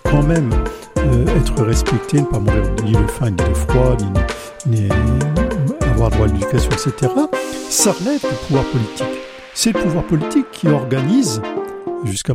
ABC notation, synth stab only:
X:1
M:4/4
L:1/16
Q:1/4=99
K:Cdor
V:1 name="Synth stab"
[A,EF]3 [A,EF] z2 [A,EF] z [A,EF]3 [A,EF] z4 | [B,FG]3 [B,FG] z2 [B,FG] z [B,FG]3 [B,FG] z4 | [A,D^F]3 [A,DF] z2 [A,DF] z [A,DF]3 [A,DF] z4 | [CEG]3 [CEG] z2 [CEG] z [CEG]3 [CEG] z4 |
[A,EF]3 [A,EF] z2 [A,EF] z [A,EF]3 [A,EF] z4 |]